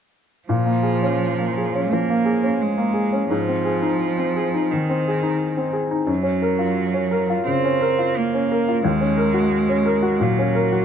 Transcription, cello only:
0.48 F3
1.91 A#3
2.61 G#3
3.30 F3
4.70 D#3
6.09 F#3
7.46 C4
8.18 A#3
8.84 G#3
10.21 F#3

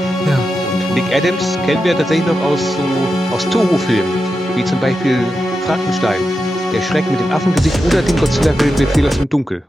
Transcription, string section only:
Already playing: F#3 C#4 C#5
2.09 A4
4.83 F#4
7.57 F#3 C#4 A4

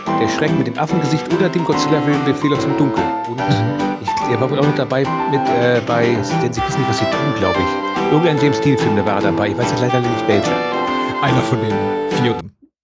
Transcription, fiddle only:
6.57 G4
6.71 G4
6.98 E5
7.12 D5
7.41 D5
7.55 C5
7.82 C5
7.95 G4
8.25 A4
9.88 G4
10.03 G4
10.30 E5
10.43 D5
10.72 C5
11.14 C5
11.27 G4
11.55 A4

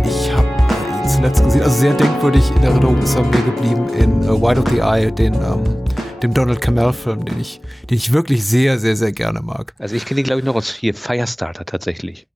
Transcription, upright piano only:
Already playing: F#4
0.04 D3 F#3 A3
0.08 C#4
0.71 F4
0.91 F#4
1.24 A4
1.36 D3 F#3 A3 C#4
1.89 D3 F#3 A3
1.93 B3
2.23 F#4
2.37 A4
2.56 F#4
2.68 C#2 D3 F3 G#3 B3
3.56 C#4
3.67 F4
3.89 G#4
3.98 C#3 F#3 A3 C#4
4.52 C#3 F#3 A3
4.56 C#4
4.87 C#4
4.99 F4
5.22 F#4
5.31 D3 F#3 A3
5.35 C#4
5.98 F4
6.19 F#4
6.51 A4
6.63 D3 F#3 A3
6.67 C#4
7.16 D3 F#3 A3 B3
7.50 F#4
7.64 A4
7.83 F#4
7.95 C#2 D3 F3 G#3
7.99 B3
8.84 C#4
9.16 G#4

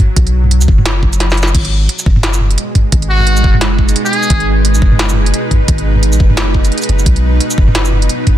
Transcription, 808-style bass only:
0.17 B1
0.61 C#2
0.68 F#1
1.03 F#1
1.55 G#1
2.06 F#1
2.92 G#1
3.37 A#1
3.44 F#1
4.30 G#1
4.75 A#1
4.82 F#1
5.68 G#1
6.13 A#1
6.20 F#1
6.89 F#1
7.06 B1
7.58 F#1

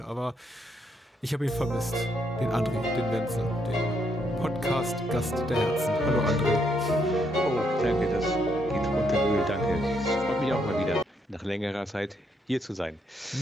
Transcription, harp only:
1.47 A#2
1.63 F3
1.79 C#5
1.93 F5
2.08 F4
2.22 C#5
2.38 A2
2.53 F3
2.68 D#5
2.83 F5
2.98 F4
3.13 D#5
3.28 A#2
3.43 F3
3.58 C#5
3.73 F5
3.88 F4
4.03 C#5
4.18 A#3
4.33 F3
4.48 C#5
4.63 F5
4.79 F4
4.93 C#5
5.10 D#3
5.25 D#4
5.39 F#4
5.55 A#5
5.70 D#5
5.85 F#4
6.00 D3
6.15 G#3
6.29 A#4
6.44 F5
6.60 G#4
6.74 A#4
6.89 D#3
7.04 F#3
7.19 C#5
7.34 F#5
7.49 F#4
7.64 C#5
7.78 D#4
7.94 F#3
8.08 C#5
8.24 F#5
8.39 F#4
8.54 C#5
8.70 C#3
8.84 G#3
8.98 C#5
9.14 F5
9.29 G#4
9.45 C#5
9.59 C#3
9.74 A#3
9.89 F5
10.05 A#4
10.20 F5
10.35 F4
10.50 D#3
10.64 A#3
10.79 D#5
10.94 F#5

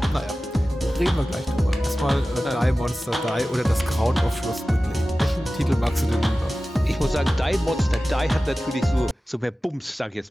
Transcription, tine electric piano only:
3.65 C#5
4.17 F5
4.68 F#5
5.20 C#5
5.46 B4
5.72 A#4
6.24 C#5
6.75 D#5
7.27 A#4
7.53 G#4
7.79 C5
8.31 D#5
8.82 F5

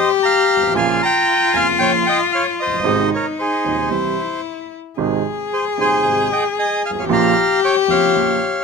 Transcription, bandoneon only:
0.00 C5
0.23 F5 A#5
0.76 F5 G#5
1.03 G5 A#5
1.54 F5 G#5
1.79 C#5 G5
2.07 D#5 G5
2.32 C#5 F5
2.60 C5 D#5
3.14 A#4 C#5
3.39 G#4 C5
5.53 G#4 C5
5.80 G#4 C5
6.32 D#5 G5
6.59 D#5 G#5
6.85 F5 G#5
6.99 C#5 F5
7.13 F5 A#5
7.64 C#5 G5
7.90 C#5 F5

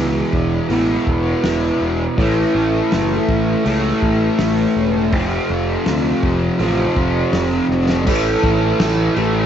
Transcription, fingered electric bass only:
Already playing: C#2
0.33 E1
0.70 A1
1.07 E1
1.44 E1
1.81 E1
2.18 A1
2.55 A1
2.92 F#1
3.28 A1
3.66 C#2
4.02 A1
4.39 A1
4.76 E1
5.13 F1
5.50 F1
5.87 D2
6.23 F1
6.59 A1
6.96 F1
7.33 F1
7.69 F1
8.07 A1
8.43 A1
8.80 A1
9.17 A1

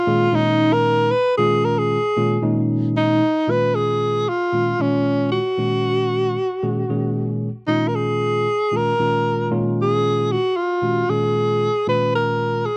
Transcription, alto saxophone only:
Already playing: F4
0.35 D#4
0.73 A#4
1.11 B4
1.38 G#4
1.65 A#4
1.79 G#4
2.97 D#4
3.51 B4
3.75 G#4
4.29 F4
4.82 C#4
5.32 F#4
7.67 D#4
7.88 A#4
7.95 G#4
8.77 A#4
9.82 G#4
10.32 F#4
10.57 F4
11.10 G#4
11.88 B4
12.16 A#4
12.66 G#4

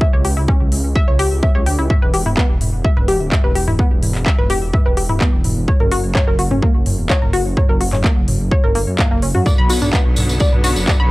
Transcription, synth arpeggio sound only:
0.01 E5
0.13 C#5
0.25 G4
0.37 E4
0.48 C#4
0.96 E5
1.08 C#5
1.19 G4
1.43 E5
1.55 C#5
1.66 G4
1.79 E4
1.90 E5
2.02 B4
2.14 G4
2.26 E4
2.37 B3
2.85 E5
2.97 B4
3.08 G4
3.32 E5
3.44 B4
3.55 G4
3.68 E4
3.79 B3
4.26 E5
4.38 B4
4.50 G4
4.74 E5
4.86 B4
4.97 G4
5.09 E4
5.21 B3
5.68 C#5
5.80 A#4
5.92 F#4
6.15 C#5
6.28 A#4
6.39 F#4
6.51 C#4
6.62 A#3
7.10 C#5
7.22 A#4
7.33 F#4
7.57 C#5
7.69 A#4
7.81 F#4
7.93 C#4
8.04 A#3
8.52 C#5
8.64 A#4
8.75 A#3
8.99 A#3
9.11 A#3
9.22 C#4
9.35 F#4
9.46 D5
9.58 B5
9.70 F#4
9.82 D4
9.93 B3
10.40 D5
10.53 B4
10.64 F#4
10.88 D5
11.00 B5

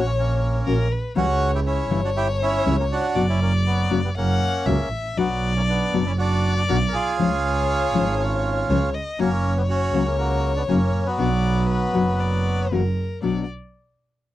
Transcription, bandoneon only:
0.06 A#3 C#4
0.18 A#3 C#4
1.17 C#4 F#4
1.55 E4 G4
1.67 C#4 E4
2.05 D4 F#4
2.17 E4 G4
2.43 C#4 E4
2.80 A#3 C#4
2.92 D4 F#4
3.29 C#4 E4
3.42 A#3 C#4
3.67 F#3 B3
4.04 G3 B3
4.17 A#3 C#4
5.18 F#3 B3
5.56 A#3 C#4
5.68 B3 D4
6.06 C#4 E4
6.18 D4 F#4
6.56 D4 F#4
6.68 F#4 A#4
6.88 A#4
6.93 F4 G#4
8.19 C#4 F4
9.20 A#3 C#4
9.57 G3 B3
9.69 C#4 F#4
10.05 A#3 C#4
10.18 F#3 A#3
10.56 B3 D4
10.68 A#3 C#4
11.06 F#3 B3

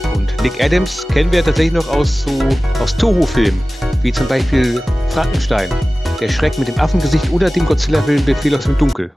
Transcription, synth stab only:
0.04 D#4 F#4 G#4 B4 F#5
0.39 D#4 F#4 G#4 B4 D#5
0.75 D#4 F#4 G#4 B4 D#5
1.09 E4 F#4 A#4 C#5 E5
1.46 E4 F#4 A#4 C#5 E5
1.93 E4 F#4 A#4 C#5 F#5
2.40 E4 F#4 A#4 C#5 E5
2.64 E4 F#4 A#4 C#5 F#5
2.75 E4 F#4 A#4 C#5 E5
2.99 D#4 F#4 A#4 C#5 D#5
3.35 D#4 F#4 A#4 C#5 D#5
3.82 D#4 F#4 A#4 C#5 F#5
4.17 D#4 F#4 A#4 C#5 D#5
4.53 D#4 F#4 A#4 C#5 D#5
4.87 E4 F#4 G#4 B4 D#5
5.24 E4 F#4 G#4 B4 D#5
5.71 E4 F#4 G#4 B4 E5
6.06 E4 F#4 G#4 B4 D#5
6.42 E4 F#4 G#4 B4 D#5
6.76 D#4 F#4 G#4 B4 D#5
7.13 D#4 F#4 G#4 B4 D#5
7.60 D#4 F#4 G#4 B4 F#5
7.95 D#4 F#4 G#4 B4 D#5
8.31 D#4 F#4 G#4 B4 D#5
8.65 E4 F#4 A#4 C#5 E5

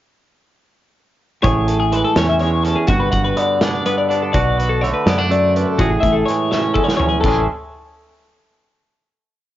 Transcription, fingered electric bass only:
1.44 A1
2.16 E2
2.88 G1
3.12 G1
4.34 B1
5.06 F#2
5.78 A1
6.03 A1
7.23 A1

